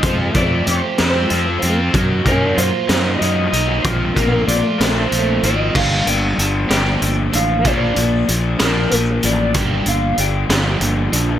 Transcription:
0.02 F2 F3 C4 F4 A4 C5, kick, closed hi-hat
0.34 F2 A3 C4 F4 A4 C5 D5, kick, closed hi-hat
0.67 F2 G4 C5, closed hi-hat
0.98 F2 C4 F4 A4 C5, snare, closed hi-hat
1.30 F2 F3 C4 F4 A4 C5, closed hi-hat
1.62 F2 C4 F4 A4 C5, closed hi-hat
1.93 F#2 F#3 A#3 D#4 A#4, kick, closed hi-hat
2.25 F#2 F#3 A#3 D#4 A#4, kick, closed hi-hat
2.56 F#2 F4 C5, closed hi-hat
2.88 F#2 F#3 A#3 D#4 A#4, snare, closed hi-hat
3.19 F#2 F#3 A#3 D#4 A#4 D#5, closed hi-hat
3.51 B1 F#3 A#3 D#4 A#4 D#5, closed hi-hat
3.82 A#1 F3 A#3 C4 F4 A#4 C5, kick, closed hi-hat
4.14 A#1 A#3 C4 F4 A#4, kick, closed hi-hat
4.47 A#1 F4 D5, closed hi-hat
4.78 A#1 A#3 C4 F4 A#4 C5, snare, closed hi-hat
5.10 A#1 F3 A#3 C4 F4 A#4, closed hi-hat
5.42 G#1 A#3 C4 F4 A#4 D#5, closed hi-hat
5.74 G1 G2 A#3 D4 G4 F5, kick, crash
6.06 G1 D3 A#3 D4 G5, closed hi-hat
6.37 G1 D3 A5, closed hi-hat
6.68 G1 F3 A#3 D4 G4 G5, snare, closed hi-hat
7.00 G1 D3 A#3 D4 G5, closed hi-hat
7.32 A1 F3 A#3 D4 F5, closed hi-hat
7.65 A#1 A#2 F3 A#3 D4 D5, kick, closed hi-hat
7.96 A#1 F3 A#3, closed hi-hat
8.28 A#1 A#2, closed hi-hat
8.36 C5
8.59 A#1 F3 A#3 D4 A#4, snare, closed hi-hat
8.91 A#1 A#2 F3 A#3, closed hi-hat
9.23 A1 F3 A#3 D5, closed hi-hat
9.54 G1 G2 A#3 D4 G4, kick, closed hi-hat
9.86 G1 D3 A#3 D4 F5, closed hi-hat
10.18 G1 D3 G5, closed hi-hat
10.49 G1 F3 A#3 D4 G4, snare, closed hi-hat
10.80 G1 D3 A#3 D4, closed hi-hat
11.12 A#1 F3 A#3 D4, closed hi-hat

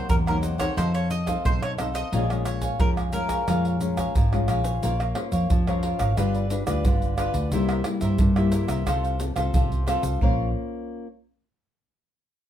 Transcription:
Already playing: F#3 A#3 D#4 A#4 C5 F#5
0.09 E2 C3 A#4, pandeiro, shaker, surdo
0.26 F#3 A#3 D#4 A#4 C5 F#5, pandeiro, tamborim, shaker, surdo
0.41 D#4 A#4 C5 F#5, pandeiro, shaker
0.58 C4 D#4 A4 A#4 C5 C#5 F#5, pandeiro, tamborim, shaker, surdo
0.76 F2 F3 D#4 A4 C5 F5, pandeiro, tamborim, shaker, surdo
0.94 A4 C5 C#5 F5, pandeiro, shaker
1.10 D#5, muted cavaquinho stroke, pandeiro, shaker
1.26 C4 D#4 A4 C5 F5, pandeiro, tamborim, shaker, surdo
1.44 B1 D#4 A4 C5 F5, pandeiro, shaker, surdo
1.62 C#5, pandeiro, tamborim, shaker
1.78 C4 D#4 A4 C5 F5, pandeiro, tamborim, shaker
1.94 A4 C5 D#5 F5, pandeiro, shaker
2.12 A#1 A#2 G#3 C#4 F4 A#4 C#5 F5 G#5, pandeiro, shaker, surdo
2.30 G#3 C#4 F4 C#5 F5 G#5, pandeiro, tamborim, shaker
2.45 C#5, muted cavaquinho stroke, pandeiro, tamborim, shaker
2.62 C#5 F5 G#5, pandeiro, shaker, surdo
2.80 F2 F3 G#3 C#4 F4 A#4, pandeiro, shaker, surdo
2.97 C#5 F5 G#5, pandeiro, tamborim, shaker, surdo
3.13 G#3 C#4 F4 A#4 C#5 F5 G#5, pandeiro, shaker
3.29 C#5 F5 G#5, pandeiro, tamborim, shaker, surdo
3.48 F2 A#2 G#3 C#4 F4 A#4 C#5 F5 G#5, pandeiro, tamborim, shaker, surdo
3.65 C#5 F5 G#5, pandeiro, shaker
3.81 G#3 C#4 F4, muted cavaquinho stroke, pandeiro, shaker
3.97 C#5 F5 G#5, pandeiro, tamborim, shaker, surdo
4.15 G#1 F3 A#4 C#5 F5 G#5, pandeiro, shaker, surdo
4.33 G#3 C#4 F4, pandeiro, tamborim, shaker
4.48 A#1 A#4 C#5 F5 G#5, pandeiro, tamborim, shaker
4.64 C#4 F4 C5 C#5 F5 G#5, pandeiro, shaker
4.82 A#1 A#3 F4 A#4 C#5 F5, pandeiro, shaker, surdo
5.00 A#4 C#5 F5, pandeiro, tamborim, shaker
5.15 C#4 F4 C5, muted cavaquinho stroke, pandeiro, tamborim
5.32 F2 A#4 C#5 F5, pandeiro, shaker, surdo
5.50 F2 F3, pandeiro, shaker, surdo
5.67 C#4 F4 A#4 C5 C#5 F5, pandeiro, tamborim, shaker
5.83 F4 A#4 C#5 F5, pandeiro
5.99 G#1 A#4 C#5 F5, pandeiro, tamborim, shaker, surdo
6.17 G1 G3 D4 F4 G4 B4 D5, pandeiro, tamborim, shaker, surdo
6.34 G4 B4 D5, pandeiro, shaker
6.50 D4 F4 B4, muted cavaquinho stroke, pandeiro, shaker
6.67 D2 D4 F4 G4 B4 D5, pandeiro, tamborim, shaker, surdo
6.85 G1 D3 F4 G4 B4 D5, pandeiro, shaker, surdo
7.02 pandeiro, shaker, surdo
7.17 D4 F4 G4 B4 D5, pandeiro, tamborim, shaker
7.34 D2 G4 B4 D5, pandeiro, shaker, surdo
7.52 C2 C3 G3 A#3 E4 A#4 C5 E5, pandeiro, shaker, surdo
7.69 A#4 C5 E5, pandeiro, tamborim, shaker
7.84 G3 A#3 E4, muted cavaquinho stroke, pandeiro, tamborim, shaker
8.01 G2 A#4 C5 E5, pandeiro, shaker, surdo
8.19 G2, pandeiro, shaker, surdo
8.36 G3 A#3 E4 A#4 C5 E5, pandeiro, tamborim, shaker
8.52 E4 A#4 C5 E5, pandeiro, shaker
8.68 C2 A#4 C5 E5, pandeiro, tamborim, shaker, surdo
8.86 C2 C3 C4 F4 A4 C5 F5, pandeiro, tamborim, shaker, surdo
9.04 A4 C5 F5, pandeiro, shaker
9.19 C4 F4 A4, muted cavaquinho stroke, pandeiro, shaker
9.36 C2 C4 F4 A4 C5 F5, pandeiro, tamborim, shaker, surdo
9.54 C2 C3 F4 A4 C5 F5, pandeiro, shaker, surdo
9.72 pandeiro, shaker, surdo
9.87 C4 F4 A4 C5 F5, pandeiro, tamborim, shaker
10.02 C2 A4 C5 F5, pandeiro, shaker, surdo
10.21 A#1 A#3 C#4 F4 A#4 C5 C#5 F5, surdo

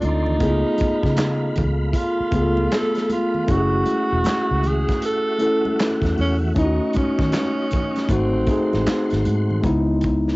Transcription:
Already playing: A3 C4 C#4 D4 F4 A4 D5 C6
0.02 D2 D#4, closed hi-hat, muted conga, high conga
0.26 low conga
0.39 C#2 A3 B3 E4 F5 B5, kick, closed hi-hat
0.43 G#4
0.48 F4
0.78 kick, closed hi-hat, muted conga, high conga
0.82 muted fingered electric bass stroke
1.03 C#3, kick, snare
1.17 snare, clap, closed hi-hat, muted conga, high conga
1.56 C#2, kick, closed hi-hat, muted conga, low conga
1.91 E4, kick, closed hi-hat
1.96 F4
2.20 muted fingered electric bass stroke
2.31 C#2 A3 B3 F4, kick, closed hi-hat, muted conga
2.36 G#4
2.42 A4
2.57 high conga
2.72 A4, snare, clap, closed hi-hat
2.95 snare, closed hi-hat
3.10 F4, closed hi-hat, muted conga, high conga
3.34 low conga
3.47 F#1 A3 C#4 E4 F#4 E5 F#5, kick, closed hi-hat, muted conga
3.51 F#4 G4
3.57 G#4
3.86 closed hi-hat, high conga
4.12 E1
4.24 muted fingered electric bass stroke, snare, clap, closed hi-hat, muted conga, high conga
4.51 C#2
4.63 G#4, closed hi-hat, muted conga, low conga
4.88 kick, snare, closed hi-hat
5.02 A4, closed hi-hat, muted conga
5.39 A3 C#4 E4, closed hi-hat, muted conga
5.43 A4
5.65 high conga
5.79 snare, clap, closed hi-hat
6.02 E2, kick, snare, closed hi-hat
6.17 E2 C#4, open hi-hat, high conga
6.42 low conga
6.54 D#2 A3 C#4 D#4 D#5 C#6, kick, closed hi-hat, muted conga
6.58 E4
6.65 F#4
6.93 C#4, kick, closed hi-hat, muted conga, high conga
6.97 muted fingered electric bass stroke
7.19 D#3, kick, snare
7.32 snare, clap, closed hi-hat, high conga
7.71 kick, closed hi-hat, muted conga, low conga
7.96 snare, closed hi-hat
8.08 G#1 A3 C4 D#4 F#5 C6, kick, closed hi-hat, low conga
8.12 F#4
8.35 A1
8.47 A3 C4 D#4, kick, closed hi-hat, muted conga
8.51 G#4
8.73 A1, snare, high conga
8.86 muted fingered electric bass stroke, snare, clap, closed hi-hat
9.10 G#1, snare, closed hi-hat
9.25 G#2, closed hi-hat, high conga
9.50 low conga
9.62 C#2 G#3 B3 D#4, kick, closed hi-hat, muted conga
9.66 E4
10.01 kick, closed hi-hat, muted conga
10.28 snare

